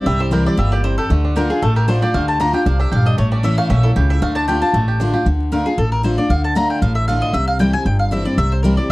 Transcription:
Already playing: E4 G4
0.06 C2 C3 G3 E5
0.20 E4 C5
0.31 E3 G3 C4 E4 G4 A#4
0.46 E4 D5
0.57 G1 A#2 G3 E5
0.72 G4 D5
0.84 C3 E4 C5
0.98 G4 A4
1.10 D2 D3 A3
1.25 D4
1.36 D3 A3 D4 F4 G4 A#4
1.50 D4 F4 G#4
1.62 A1 A2 A3 A4
1.76 G4 A#4
1.88 D3 A3 D4 F4 C5
2.02 D4 F4 G4 D5
2.14 D2 D3 A3 F5
2.28 A5
2.40 D3 A3 D4 F4 A#5
2.53 D4 F4 G4 G5
2.66 C2 C3 D4 F5
2.79 D4 E5
2.92 A#1 G2 G4 F5
3.06 D4 D#5
3.18 A1 A2 A3 C#5
3.32 C#4 D5
3.43 E3 A3 C#4 E4 E5
3.58 A3 F5
3.69 A#1 A#2 C#4 E5
3.83 E4 A4
3.96 C#2 C#3 G4
4.10 E4 E5
4.21 D2 D3 A3 F5
4.35 D4 A5
4.48 D3 A3 D4 F4 G4 G5
4.62 D4 F4 A5
4.73 A1 A2 A3
4.88 G4
5.00 D3 A3 D4 F4
5.13 D4 F4 G4
5.26 D2 D3
5.52 D3 A3 D4 F4 A#4
5.66 D4 F4 G#4
5.78 A1 A2 A4
5.92 A#4
6.03 D3 A3 D4 F4 C5
6.17 D4 F4 D5
6.30 D2 D3 F5
6.44 A5
6.55 D3 A3 D4 F4 A#5
6.70 G5
6.82 A1 A2 F5
6.95 E5
7.08 D3 A3 D4 F4 F5
7.22 D#5
7.33 C2 C3 E5
7.48 F5
7.59 E3 G3 C4 E4 G5
7.73 C4 E4 G#5
7.85 G1 G2 G5
7.99 F5
8.11 E3 G3 C4 E4 E5
8.25 C4 E4 D5
8.38 C2 C3 E5
8.52 C5
8.63 E3 G3 C4 E4 A#4
8.77 C4 E4 D5

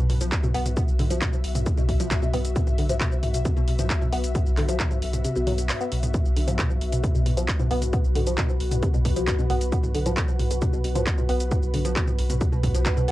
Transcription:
Already playing: B3 F#4 E5
0.10 B1 B2, mid tom, open hi-hat
0.21 B1 F3, closed hi-hat, shaker
0.32 kick, clap, closed hi-hat, shaker
0.43 B2, mid tom, shaker
0.54 B1 B3, open hi-hat
0.66 B1, closed hi-hat, mid tom, shaker
0.77 B2, kick, closed hi-hat, shaker
0.88 B1, shaker
0.99 B1 D3, mid tom, open hi-hat
1.10 B1 F3, closed hi-hat, shaker
1.22 B2, kick, clap, closed hi-hat, mid tom, shaker
1.33 shaker
1.44 B1, open hi-hat
1.55 B1 B2, closed hi-hat, mid tom, shaker
1.66 C3, kick, closed hi-hat, shaker
1.78 B1 B2, mid tom, shaker
1.89 B1 B2, kick, open hi-hat
2.00 B1 F3, closed hi-hat, shaker
2.11 kick, clap, closed hi-hat, mid tom, shaker
2.22 B2, shaker
2.33 B1 B3, mid tom, open hi-hat
2.45 B1, closed hi-hat, shaker
2.56 B2, kick, closed hi-hat, shaker
2.67 B1, mid tom, shaker
2.78 B1 D3, open hi-hat
2.89 B1 F3, closed hi-hat, mid tom, shaker
3.01 B2, kick, clap, closed hi-hat, shaker
3.12 shaker
3.23 B1, mid tom, open hi-hat
3.34 B1 B2, closed hi-hat, shaker
3.45 C3, kick, closed hi-hat, mid tom, shaker
3.57 B1 B2, shaker
3.68 B1 B2, open hi-hat
3.79 B1 F3, closed hi-hat, mid tom, shaker
3.90 kick, clap, closed hi-hat, shaker
4.01 B2, mid tom, shaker
4.13 B1 B3, open hi-hat
4.24 B1, closed hi-hat, shaker
4.35 B2, kick, closed hi-hat, mid tom, shaker
4.46 B1, shaker
4.57 B1 D3, clap, mid tom, open hi-hat
4.69 B1 F3, closed hi-hat, shaker
4.80 B2, kick, clap, closed hi-hat, shaker
4.91 mid tom, shaker
5.02 B1, open hi-hat
5.13 B1 B2, closed hi-hat, mid tom, shaker
5.25 C3, closed hi-hat, shaker
5.36 B1 B2, shaker
5.47 B1 F#3, mid tom, open hi-hat
5.58 B1 B2, closed hi-hat, shaker
5.69 clap, mid tom, open hi-hat, shaker
5.81 B3, shaker
5.92 B1 B2, open hi-hat
6.03 B1, closed hi-hat, mid tom, shaker
6.14 B2, kick, closed hi-hat, mid tom, shaker
6.25 B1, shaker
6.36 B1 D3, open hi-hat
6.48 B1 F3, closed hi-hat, mid tom, shaker
6.59 B2, kick, clap, closed hi-hat, shaker
6.70 mid tom, shaker
6.81 B1, open hi-hat
6.90 B1 B2 B4, closed hi-hat, shaker
7.04 C3, kick, closed hi-hat, mid tom, shaker
7.15 B1 B2, shaker
7.26 B1 B2, mid tom, open hi-hat
7.37 B1 F3, closed hi-hat, shaker
7.48 kick, clap, closed hi-hat, shaker
7.60 B2, mid tom, shaker
7.71 B1 B3, open hi-hat
7.82 B1, closed hi-hat, mid tom, shaker
7.93 B2, kick, closed hi-hat, shaker
8.04 B1, shaker
8.16 B1 D3, mid tom, open hi-hat
8.27 B1 F3, closed hi-hat, shaker
8.38 B2, kick, clap, closed hi-hat, mid tom, shaker
8.49 shaker
8.60 B1, open hi-hat
8.71 B1 B2, closed hi-hat, mid tom, shaker
8.83 C3, kick, closed hi-hat, shaker
8.94 B1 B2, mid tom, shaker
9.05 B1 B2, kick, open hi-hat
9.16 B1 F3, closed hi-hat, shaker
9.27 kick, clap, closed hi-hat, mid tom, shaker
9.39 B2, shaker
9.50 B1 B3, mid tom, open hi-hat
9.61 B1, closed hi-hat, shaker
9.72 B2, kick, closed hi-hat, shaker
9.83 B1, mid tom, shaker
9.95 B1 D3, open hi-hat
10.06 B1 F3, closed hi-hat, mid tom, shaker
10.17 B2, kick, clap, closed hi-hat, shaker
10.28 shaker
10.39 B1, mid tom, open hi-hat
10.51 B1 B2, closed hi-hat, shaker
10.62 C3, kick, closed hi-hat, mid tom, shaker
10.73 B1 B2, shaker
10.84 B1 B2, open hi-hat
10.95 B1 F3, closed hi-hat, mid tom, shaker
11.07 kick, clap, closed hi-hat, shaker
11.18 B2, mid tom, shaker
11.29 B1 B3, open hi-hat
11.40 B1, closed hi-hat, shaker
11.51 B2, kick, closed hi-hat, mid tom, shaker
11.63 B1, shaker
11.74 B1 D3, mid tom, open hi-hat
11.85 B1 F3, closed hi-hat, shaker
11.96 B2, kick, clap, closed hi-hat, shaker
12.07 mid tom, shaker
12.19 B1, open hi-hat
12.30 B1 B2, closed hi-hat, mid tom, shaker
12.41 C3, kick, closed hi-hat, shaker
12.52 B1 B2, shaker
12.63 B1 B2, kick, mid tom, open hi-hat
12.74 B1 F3, closed hi-hat, shaker
12.86 kick, clap, closed hi-hat, mid tom, shaker
12.97 B2, shaker

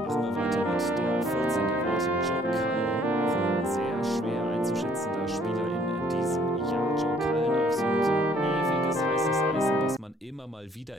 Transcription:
0.06 A#2 D3 A#4
0.35 G2 D#3 A#3
0.64 F2 F3 D4
0.94 A#2 F3
1.24 D#2 C3 D#4 C5
1.54 G2
1.84 F2 A2 F4
2.13 C3
2.43 A2 F3 C4 C5
2.73 A2 D#3
3.02 A#2 D3 D4 A#4
3.33 G2 F3
3.62 G2 G3 C4 A#4
3.92 A#2 A#3
4.22 A2 F3 D4 A4
4.52 A#2
4.82 C3 D#3 D#4 G4
5.11 G2
5.41 A2 F3 F4 A4
5.70 A#2 F4
5.99 C3 F3 A4
6.29 C3
6.58 A#2 D3 F4 A#4
6.88 D3
7.17 D#3 A#3 G4 A#4
7.46 C3 D#4
7.76 A#2 G3 G4
8.06 D#3
8.35 D3 F3 A4 D5
8.65 C3
8.94 C3 D#3 G4 C5
9.23 D#3 C5
9.53 C3 G3 D#4 D#5
9.81 C3

